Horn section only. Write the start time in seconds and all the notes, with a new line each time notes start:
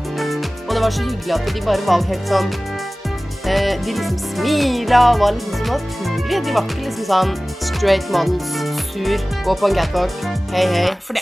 0.18 A4
0.70 A4
0.96 G4
1.35 F4
1.48 D4
1.87 F4
2.27 G4
2.53 G4
3.05 G4
3.44 A4
3.57 G4
3.96 E4
4.35 D4
4.88 E4
5.13 G4
5.52 A4
5.66 A4
6.05 C5
6.18 C#5
6.44 A4
7.22 G4
7.61 A4
7.74 F4
8.13 G4
8.52 A4
9.05 A4
9.31 G4
9.70 F4
9.83 D4
10.22 F4
10.61 G4